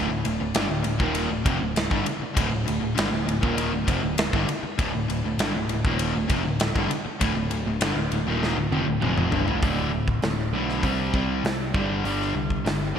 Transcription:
0.09 picked electric bass D1, distorted electric guitar D2 A2
0.25 picked electric bass D1, distorted electric guitar D2 A2, ride
0.40 picked electric bass D1, distorted electric guitar D2 A2
0.55 picked electric bass G1, distorted electric guitar G2 D3, snare, ride
0.69 picked electric bass D1, distorted electric guitar D2 A2
0.83 picked electric bass D1, distorted electric guitar D2 A2, ride
0.98 picked electric bass D#1, distorted electric guitar D#2 A#2 D#3, kick
1.15 ride
1.30 picked electric bass D1, distorted electric guitar D2 A2
1.44 picked electric bass F1, distorted electric guitar F2 C3, kick, ride
1.60 picked electric bass D1, distorted electric guitar D2 A2
1.76 snare, ride
1.90 picked electric bass G1, distorted electric guitar G2 D3, kick
2.05 muted picked electric bass stroke, muted distorted electric guitar stroke, muted overdriven electric guitar stroke, ride
2.20 muted picked electric bass stroke, muted distorted electric guitar stroke, muted overdriven electric guitar stroke
2.34 picked electric bass D1, distorted electric guitar D2 A2, kick, ride
2.50 picked electric bass D1, distorted electric guitar D2 A2
2.54 overdriven electric guitar D2 A2
2.66 picked electric bass D1, distorted electric guitar D2 A2, ride
2.80 picked electric bass D1, distorted electric guitar D2 A2
2.95 picked electric bass G1, distorted electric guitar G2 D3, ride
2.99 snare
3.10 picked electric bass D1, distorted electric guitar D2 A2
3.26 picked electric bass D1, distorted electric guitar D2 A2, ride
3.41 picked electric bass D#1, distorted electric guitar D#2 A#2 D#3, kick
3.58 ride
3.70 picked electric bass D1, distorted electric guitar D2 A2
3.86 picked electric bass F1, distorted electric guitar F2 C3, kick, ride
4.03 picked electric bass D1, distorted electric guitar D2 A2
4.18 snare, ride
4.32 picked electric bass G1, distorted electric guitar G2 D3, kick
4.48 muted distorted electric guitar stroke, muted overdriven electric guitar stroke, ride
4.63 muted distorted electric guitar stroke, muted picked electric bass stroke, muted overdriven electric guitar stroke
4.78 picked electric bass D1, distorted electric guitar D2 A2, kick, ride
4.93 picked electric bass D1, distorted electric guitar D2 A2
5.08 picked electric bass D1, distorted electric guitar D2 A2, ride
5.24 picked electric bass D1, distorted electric guitar D2 A2
5.38 picked electric bass G1, distorted electric guitar G2 D3, snare, ride
5.54 picked electric bass D1, distorted electric guitar D2 A2
5.68 picked electric bass D1, distorted electric guitar D2 A2, ride
5.85 picked electric bass D#1, distorted electric guitar D#2 A#2 D#3, kick
5.99 ride
6.14 picked electric bass D1, distorted electric guitar D2 A2
6.28 picked electric bass F1, distorted electric guitar F2 C3, kick, ride
6.45 picked electric bass D1, distorted electric guitar D2 A2
6.49 overdriven electric guitar A2
6.60 snare, ride
6.75 picked electric bass G1, distorted electric guitar G2 D3, kick
6.89 muted picked electric bass stroke, muted distorted electric guitar stroke, muted overdriven electric guitar stroke, ride
7.05 muted distorted electric guitar stroke, muted picked electric bass stroke, muted overdriven electric guitar stroke
7.20 picked electric bass D1, distorted electric guitar D2 A2, kick, ride
7.35 picked electric bass D1, distorted electric guitar D2 A2
7.50 picked electric bass D1, distorted electric guitar D2 A2, ride
7.66 picked electric bass D1, distorted electric guitar D2 A2
7.81 picked electric bass G1, distorted electric guitar G2 D3, snare, ride
7.94 picked electric bass D1, distorted electric guitar D2
7.99 distorted electric guitar A2
8.10 picked electric bass D1, distorted electric guitar D2 A2, ride
8.26 picked electric bass D#1, distorted electric guitar D#2 A#2 D#3
8.43 snare
8.56 picked electric bass D1, distorted electric guitar D2 A2
8.70 picked electric bass F1, distorted electric guitar F2 C3, high tom
8.87 picked electric bass D1, distorted electric guitar D2 A2
9.02 picked electric bass F1, distorted electric guitar F2 C3 F3, mid tom
9.17 mid tom
9.31 picked electric bass G1, distorted electric guitar G2 D3, floor tom
9.46 picked electric bass A1, distorted electric guitar A2 E3, floor tom
9.62 picked electric bass D1, distorted electric guitar D2 A2 D3, kick, open hi-hat
9.91 distorted electric guitar D2 A2
10.08 kick
10.22 picked electric bass D1, distorted electric guitar D2 A2, snare, open hi-hat
10.53 picked electric bass B1, distorted electric guitar D2 A2 D3
10.69 snare
10.83 picked electric bass C2, distorted electric guitar C3 G3 C4, kick, open hi-hat
11.14 picked electric bass C2, distorted electric guitar C3 G3 C4, kick
11.44 picked electric bass C2, distorted electric guitar C3 G3, snare, open hi-hat
11.74 picked electric bass G1, distorted electric guitar G2 D3 G3, kick
12.04 picked electric bass G1, distorted electric guitar G2 D3 G3, open hi-hat
12.22 snare
12.34 picked electric bass C2, distorted electric guitar G2 D3
12.50 kick
12.65 picked electric bass G1, distorted electric guitar G2 D3, snare, open hi-hat
12.94 overdriven electric guitar G2

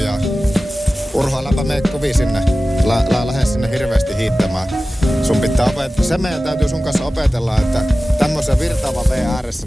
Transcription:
Already playing: upright bass F1, clean electric guitar C4, shakuhachi D#5
0.12 shaker
0.23 tine electric piano D#3 G#3 A#3 G4, clean electric guitar A#3, shakuhachi D5, closed hi-hat, high conga, shaker
0.44 upright bass G#1, kick, shaker
0.55 snare, closed hi-hat, shaker
0.76 shaker
0.86 upright bass G1, kick, closed hi-hat, low conga, shaker
1.07 shaker
1.19 clean electric guitar G#3, shakuhachi C5, closed hi-hat, shaker
1.39 high conga, shaker
1.47 tine electric piano D#3, clean electric guitar G3, shakuhachi B4, shaker
1.51 upright bass F1, tine electric piano G#3 A#3 G4, clean electric guitar G#3, shakuhachi C5, kick, closed hi-hat
1.71 high conga, shaker
1.83 clean electric guitar A#3, shakuhachi D5, snare, closed hi-hat, shaker
2.03 closed hi-hat, shaker
2.14 upright bass F1, clean electric guitar C#4, shakuhachi E5, kick, closed hi-hat, low conga, shaker
2.35 shaker
2.46 upright bass F#1, tine electric piano E3 A#3 F#4 C5, kick, closed hi-hat, shaker
2.67 shaker
2.78 kick, closed hi-hat, high conga, shaker
2.99 kick, closed hi-hat, shaker
3.10 snare, closed hi-hat, shaker
3.32 shaker
3.41 upright bass G#1, clean electric guitar G#3, kick, closed hi-hat, low conga, shaker
3.45 shakuhachi C5
3.64 clean electric guitar A#3, shakuhachi C#5, shaker
3.75 closed hi-hat, shaker
3.95 kick, closed hi-hat, high conga, shaker
4.06 clean electric guitar C4, shakuhachi D#5, closed hi-hat, shaker
4.27 upright bass A#1, high conga, shaker
4.40 clean electric guitar C#4, shakuhachi E5, snare, closed hi-hat, shaker
4.61 shaker
4.69 clean electric guitar D#4, shakuhachi F#5, closed hi-hat, low conga, shaker
4.92 shaker
5.01 upright bass F1, tine electric piano D#3 G#3 A#3 G4, clean electric guitar C4, shakuhachi D#5, kick, closed hi-hat, shaker
5.24 shaker
5.34 closed hi-hat, high conga, shaker
5.55 upright bass G#1, clean electric guitar A#3, shakuhachi D5, kick, closed hi-hat, shaker
5.66 snare, closed hi-hat, shaker
5.88 shaker
5.97 upright bass G1, tine electric piano D#3 G#3 A#3 F4, clean electric guitar G#3, shakuhachi C5, kick, closed hi-hat, low conga, shaker
6.19 shaker
6.30 clean electric guitar C4, shakuhachi D#5, closed hi-hat, shaker
6.51 high conga, shaker
6.62 upright bass F1, kick, closed hi-hat, shaker
6.82 high conga, shaker
6.94 snare, closed hi-hat, shaker
7.15 closed hi-hat, shaker
7.23 upright bass E1, kick, closed hi-hat, low conga, shaker
7.47 shaker
7.57 upright bass F1, clean electric guitar C4, shakuhachi D#5, kick, closed hi-hat, shaker
7.78 shaker
7.88 upright bass G1, clean electric guitar A#3, shakuhachi D5, kick, closed hi-hat, high conga, shaker
8.10 kick, shaker
8.20 snare, closed hi-hat, shaker
8.41 shaker
8.51 upright bass G#1, kick, closed hi-hat, low conga, shaker
8.72 clean electric guitar G#3, shakuhachi C5, shaker
8.84 closed hi-hat, shaker
9.05 kick, high conga, shaker
9.15 tine electric piano D#3 G#3 A#3 D4, closed hi-hat, shaker

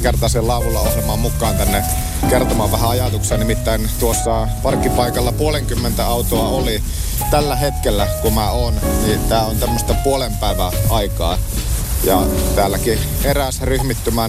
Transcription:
0.04 upright bass C2, brush sweep, snare
0.61 grand piano C5
0.84 upright bass D2, grand piano D5, snare, hi-hat pedal
1.43 grand piano E5, snare
1.65 upright bass E2, grand piano F#5, brush sweep, snare
2.23 grand piano D3 G3 C4 E4 G5
2.46 upright bass G2, grand piano E5, snare, hi-hat pedal
3.06 snare
3.30 upright bass B2, grand piano D#5, brush sweep, snare
4.12 upright bass A2, grand piano F#5, snare, hi-hat pedal
4.68 grand piano D#3 G#3 C#4 F#4, snare
4.74 grand piano G#5
4.78 grand piano E5 F#5
4.89 grand piano F#5
4.94 upright bass G#2, grand piano F#5, brush sweep, snare
5.77 upright bass F#2, snare, hi-hat pedal
6.32 grand piano D#3 G#3 C#4 F#4, snare
6.58 upright bass E2, brush sweep, snare
6.86 upright bass C#2
7.13 upright bass B1
7.21 grand piano G#5
7.40 upright bass D#2, snare, hi-hat pedal
7.45 grand piano F#5
7.98 grand piano D#5, snare
8.24 upright bass C#2, brush sweep, snare
8.82 grand piano D#3 G#3 C#4 F#4 C#5
9.07 upright bass E1, snare, hi-hat pedal
9.65 grand piano G#5, snare
9.88 upright bass F1, brush sweep, snare
9.93 grand piano F5
10.50 grand piano D#5
10.72 upright bass G#1, grand piano C#5, snare, hi-hat pedal
11.31 snare
11.54 upright bass A#1, brush sweep, snare
12.12 grand piano F#3 G#3 C#4 D4
12.37 upright bass D2, snare, hi-hat pedal
12.95 snare
13.20 upright bass D#2, brush sweep, snare
13.79 grand piano G#5

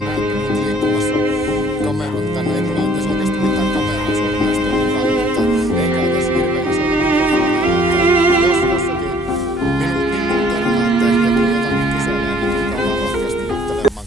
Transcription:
Already playing: felt piano G#2, cello G#3, viola C5
0.17 felt piano D#4 G#4
0.49 felt piano C4 D#4 G#4
0.82 felt piano C4 D#4 G#4, cello C4
1.15 felt piano D#4 G#4
1.47 felt piano C4 D#4 G#4
1.80 felt piano G#2, viola C5
2.13 cello F3, felt piano D#4 G#4
2.46 felt piano C4 D#4 G#4
2.77 cello G3, felt piano C4 D#4 G4
3.10 felt piano D#4 G4
3.42 felt piano C4 D#4 G4
3.75 felt piano G#2, cello G#3
4.08 felt piano D#4 G#4
4.40 felt piano C4 D#4 G#4
4.72 cello C4, felt piano C4 D#4 G#4
5.04 felt piano D#4 G#4
5.37 cello A#3, felt piano C4 D#4 G#4
5.70 felt piano F2, cello C4, viola G4
6.02 felt piano F4 G4
6.35 felt piano C4 F4 G4
6.66 felt piano C4 F4 G4, cello D#4
6.99 felt piano F4 G4
7.32 felt piano C4 F4 G4
7.64 felt piano F2, cello F4
7.97 felt piano F4 G4
8.29 felt piano C4 F4 G4
8.62 felt piano C4 F4 G4
8.95 felt piano F4 G4
9.28 felt piano C4 F4 G4
9.61 felt piano C#2, viola F4
9.95 cello G#3, felt piano F4 G#4
10.30 felt piano C4 F4 G#4
10.64 cello A#3, felt piano C4 F4 G#4
11.00 felt piano F4 G#4
11.35 felt piano C4 F4 G#4
11.71 felt piano C#2, cello G#3
12.07 felt piano F4 G#4
12.42 felt piano C4 F4 G#4
12.77 felt piano C4 F4 G#4, viola C5
13.13 felt piano F4 G#4, viola A#4
13.49 felt piano C4 F4 G#4, viola G#4
13.84 felt piano G#2, viola C4, marimba G#4

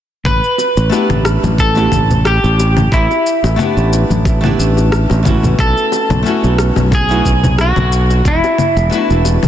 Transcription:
0.25 fingered electric bass A1, clean electric guitar B4, kick, low conga, shaker
0.44 shaker
0.58 high bongo, shaker
0.77 fingered electric bass A1, shaker
0.90 nylon-string guitar A3 B3 D4, high bongo, shaker
0.94 nylon-string guitar E4 G4
1.10 fingered electric bass A1, low conga, shaker
1.25 cross-stick, shaker
1.44 fingered electric bass A1, high bongo, high conga, shaker
1.58 clean electric guitar A4, kick, shaker
1.75 nylon-string guitar A3 B3 D4 E4 G4, high bongo, shaker
1.92 fingered electric bass A1, kick, low conga, shaker
2.11 low conga, shaker
2.25 clean electric guitar G4, cross-stick, high bongo, shaker
2.44 fingered electric bass A1, shaker
2.60 high bongo, shaker
2.77 low conga, shaker
2.92 fingered electric bass A1, clean electric guitar E4, kick, shaker
3.11 high bongo, shaker
3.26 shaker
3.44 fingered electric bass A1, high bongo, shaker
3.56 nylon-string guitar A3 B3 D4, low conga, shaker
3.60 nylon-string guitar E4 G4
3.77 fingered electric bass A1, shaker
3.93 high bongo, shaker
4.10 fingered electric bass A1, high conga, shaker
4.25 kick, high bongo, shaker
4.41 nylon-string guitar A3 B3 D4, low conga, shaker
4.45 nylon-string guitar E4 G4
4.59 fingered electric bass A1, shaker
4.77 high bongo, shaker
4.92 cross-stick, shaker
5.10 fingered electric bass A1, high bongo, shaker
5.23 nylon-string guitar A3 B3 C#4, kick, low conga, shaker
5.27 nylon-string guitar E4 F#4
5.43 low conga, shaker
5.58 fingered electric bass B1, clean electric guitar A4, kick, high bongo, shaker
5.77 shaker
5.92 high bongo, shaker
6.10 fingered electric bass B1, low conga, shaker
6.23 nylon-string guitar A3 B3 C#4, shaker
6.27 nylon-string guitar E4 F#4
6.44 fingered electric bass B1, high bongo, shaker
6.59 cross-stick, shaker
6.76 fingered electric bass B1, high bongo, high conga, shaker
6.92 clean electric guitar G#4, kick, low conga, shaker
7.09 nylon-string guitar A3 B3 C#4 E4 F#4, shaker
7.25 fingered electric bass B1, kick, high bongo, shaker
7.44 low conga, shaker
7.58 clean electric guitar F#4, cross-stick, high bongo, shaker
7.76 fingered electric bass B1, low conga, shaker
7.92 shaker
8.10 high bongo, shaker
8.25 clean electric guitar E4, kick, shaker
8.44 high bongo, shaker
8.58 low conga, shaker
8.77 fingered electric bass E1, shaker
8.90 nylon-string guitar A3 B3 D4, high bongo, shaker
8.94 nylon-string guitar E4 F#4
9.10 fingered electric bass E1, shaker
9.25 high bongo, shaker
9.43 fingered electric bass E1, high conga, low conga, shaker

